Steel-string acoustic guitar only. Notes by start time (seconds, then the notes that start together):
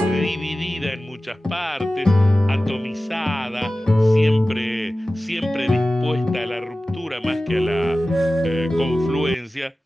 Already playing: F#2 F#3 A3 E4
0.00 A4
0.24 E2 G#4
0.84 muted steel-string acoustic guitar stroke
1.45 muted steel-string acoustic guitar stroke
1.80 F#4
2.05 G2 G3 A3 B4
2.66 muted steel-string acoustic guitar stroke
3.26 muted steel-string acoustic guitar stroke
3.62 B4
3.86 A2 A4
4.47 muted steel-string acoustic guitar stroke
5.08 muted steel-string acoustic guitar stroke
5.42 C#4
5.68 B2 F#4
6.27 muted steel-string acoustic guitar stroke
6.88 muted steel-string acoustic guitar stroke
7.24 D#4
7.47 E2
7.83 B3
8.07 E3
8.44 E4
8.70 E4
9.06 E4
9.30 G2